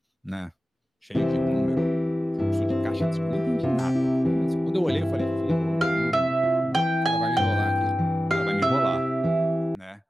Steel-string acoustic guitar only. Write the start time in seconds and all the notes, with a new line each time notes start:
1.15 C3 E3 C4 E4 G4
1.46 E4
1.77 E3 G4
2.38 G2 E4
2.70 C4
3.00 E3 E4
3.33 G4
3.63 C3 F4
3.79 G4
3.95 E4
4.25 E3 G4
4.87 G2 E4
5.19 C4
5.49 E3 E4
5.81 G4
6.12 C3 E4
6.43 F4
6.75 E3 E4
7.37 G2 C4
7.99 E3
8.31 G4
8.62 C3 E4
8.93 G4
9.24 E3 E4